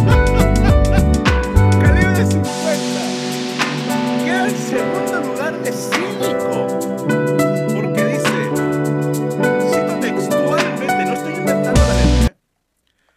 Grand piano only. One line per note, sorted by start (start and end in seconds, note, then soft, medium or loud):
0.11 0.41 B4 loud
0.40 0.70 E5 medium
0.69 1.29 D5 medium
1.27 2.10 B4 medium
7.09 7.36 B4 medium
7.39 7.93 E5 loud
7.97 8.24 D5 medium
8.26 9.10 B4 medium
9.43 9.73 B4 medium
9.72 10.32 E5 loud
10.31 11.43 D5 medium
10.89 11.48 F#5 loud
11.47 11.77 E5 medium
11.76 12.28 D5 loud